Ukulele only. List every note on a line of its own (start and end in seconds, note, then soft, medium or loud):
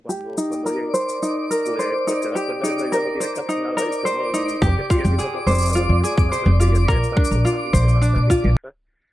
0.09 0.65 G4 medium
0.37 1.21 D#4 medium
0.66 1.49 A#4 medium
0.94 1.79 C5 medium
1.22 2.06 D#4 medium
1.51 2.35 A#4 medium
1.79 3.20 C5 medium
2.07 2.62 D#4 medium
2.35 3.20 G4 medium
2.63 3.47 D#4 medium
2.92 3.76 A#4 medium
3.20 4.05 C5 medium
3.49 4.32 D#4 medium
3.77 4.61 A#4 medium
4.05 5.46 C5 medium
4.34 4.68 D#4 medium
4.62 6.88 G4 medium
4.90 5.75 F4 medium
5.18 5.75 G#4 medium
5.47 6.31 C5 medium
5.75 6.03 F4 medium
6.03 6.59 G#4 medium
6.32 7.19 C5 medium
6.60 7.44 F4 medium
6.88 8.57 A#4 medium
7.16 8.00 D4 medium
7.45 8.29 F4 medium
7.73 8.57 C5 medium
8.02 8.57 D4 medium
8.30 8.57 F4 medium